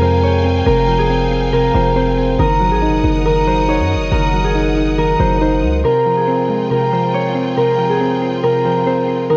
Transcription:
Already playing: F2 C3 F3 G#3 C4 G#4 A#4 F5 G5 G#5
0.02 F3 C5
0.23 C#5
0.44 C4
0.66 F1 C3 A#4
0.88 F3
0.99 G#4
1.10 C4
1.31 C4
1.53 C3 A#4
1.74 F1 F3 C5
1.96 C4 C5
2.17 C4
2.39 F#1 D#3 A#4 F#5 D#6
2.60 F#3
2.71 G#1 G#4
2.82 D#4
2.88 F#1
3.04 F#1 D#4
3.25 D#3 A#4
3.47 F#3 C5
3.68 D#4 C#5
3.79 F#2
3.90 D#4
3.96 F#1
4.12 F#1 D#3 A#4
4.34 F#3
4.44 G#4
4.55 D#4
4.76 D#4
4.98 D#3 A#4
5.20 F#1 F#3 C5
5.41 D#4 C5
5.63 C#2 D#4
5.84 C3 F4 G#4 A#4 G5
6.06 F3
6.17 G#4
6.28 C4
6.49 G#3
6.70 C3 A#4
6.92 F3 C5
7.14 C#5
7.35 C4
7.57 C3 A#4
7.78 F3
7.89 G#4
8.01 C4
8.22 C4
8.43 C3 A#4
8.65 F3 C5
8.87 C4 C5
9.08 C4
9.30 D#3 D#4 A#4 F#5

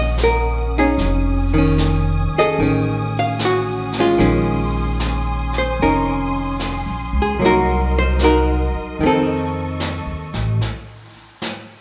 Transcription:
Already playing: A#1 D#3 A#3 C#4 A#4 F#5 D#6
0.00 D#5
0.18 snare, hi-hat pedal
0.24 A#4
0.78 C#4 D#4 G#4
0.98 F1 G#5, brush sweep, snare
1.54 D#3
1.58 C#4
1.78 snare, hi-hat pedal
2.34 muted upright bass stroke
2.38 G#4 A4 D#5
2.58 A1 D#3 C#4, brush sweep
3.19 F5
3.39 snare, hi-hat pedal
3.45 F#4
3.92 snare
3.99 G#3 C#4 F4
4.18 A#1 D#3 G#3 C#4 G#5 C6, brush sweep, snare
5.00 snare, hi-hat pedal
5.53 snare
5.58 C5
5.79 F1 C#4 D#4 A#4, brush sweep
6.59 snare, hi-hat pedal
6.86 A#1
7.13 C#2
7.22 G#4
7.39 C2 F#3 A#3 A#4 D#5, brush sweep
7.45 D#4 F#4 A#4
7.99 C5
8.19 F#4, snare, hi-hat pedal
8.24 D#4 A#4
8.75 muted upright bass stroke
8.98 F2 D#3 A4 C#6, brush sweep
9.03 A3 C4 D#4 A4
9.80 snare, hi-hat pedal
10.06 D#2
10.34 A1, snare
10.61 brush sweep, snare
11.42 snare

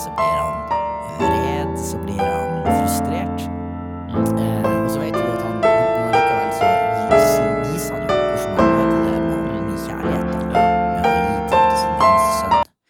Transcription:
Already playing: D2 F3 A3 D4 A4 A#4 D5 F5 G5 A5
0.18 E5 C6
0.71 D5 A#5
1.19 E2 E3 G3 C#4 C#5 A5
2.19 B4 G5
2.65 F2 D3 A3 D4 A4 F5
4.14 A1 E3 A3 C4
4.64 E4 C5
5.14 F4 D5
5.63 A4 E5
6.13 A#4 G5
6.61 A4 F5
7.09 B1 D3 G#3 D4 G#4 E5
8.09 F#4 D5
8.57 C2 E3 A3 C4 E4 C5
10.03 D2 F3 A3 C4
10.55 A4 F5
11.04 A#4 G5
11.52 C5 A5
12.01 E5 C6
12.51 D5 A#5

